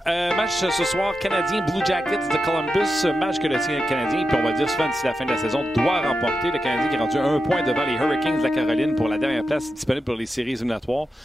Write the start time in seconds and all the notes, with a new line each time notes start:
0.31 F4 A4
0.68 G4 A#4
0.81 A4 C5
1.31 F4 A4
1.81 C4 G4
2.06 D4 F4
2.30 F4 A4
2.68 G4 A#4
2.80 D#4 G4
3.54 D4 F4
3.80 F4 A4
4.04 D#4 G4
4.29 D#4 G4
4.66 F4 A4
4.79 G4 A#4
5.28 D#4 A4
5.78 D#4 G4
6.03 A#3 F4
6.27 F4 A4
6.65 G4 A#4
6.77 D#4 G4
7.51 D4 F4
7.76 F4 A4
8.01 D#4 G4
8.26 D#4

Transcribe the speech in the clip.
Euh, match ce soir, Canadien Blue Jackets de Columbus. Match que le Canadien, puis on va dire souvent d'ici la fin de la saison, doit remporter. Le Canadien qui est rendu un point devant les Hurricanes de la Caroline pour la dernière place disponible pour les séries éliminatoires.